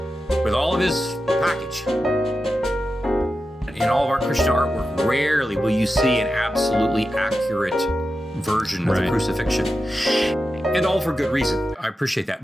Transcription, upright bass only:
0.00 0.25 D#2 medium
0.29 0.84 D2 medium
0.87 2.00 A#1 medium
2.04 2.59 G#1 medium
2.63 3.18 F#1 medium
3.20 3.95 D#2 medium
3.99 4.17 G#2 medium
4.18 4.37 A#2 medium
4.38 5.51 D#2 medium
5.55 6.50 A#1 medium
6.53 6.70 G#1 medium
6.72 7.85 A#1 medium
7.88 8.84 D#2 medium
8.87 9.04 G1 medium
9.05 10.00 G#1 medium
10.04 muted upright bass stroke soft
10.22 11.36 D#2 medium
11.39 11.75 G#1 medium

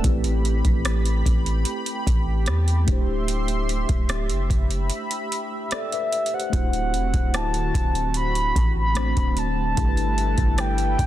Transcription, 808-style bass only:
0.04 0.63 A1 loud
0.65 1.23 A1 loud
1.26 1.65 A1 loud
2.07 2.49 A1 loud
2.47 2.86 E2 medium
2.88 3.85 D1 loud
3.89 4.31 D1 loud
4.30 4.49 F#1 medium
4.50 4.91 F#1 loud
6.53 6.95 D1 loud
6.94 7.13 E1 loud
7.14 7.72 D1 medium
7.75 8.52 D1 medium
8.56 9.14 A1 loud
9.17 9.75 D1 loud
9.77 10.36 G1 loud
10.38 10.96 G1 loud
10.99 11.07 G1 medium

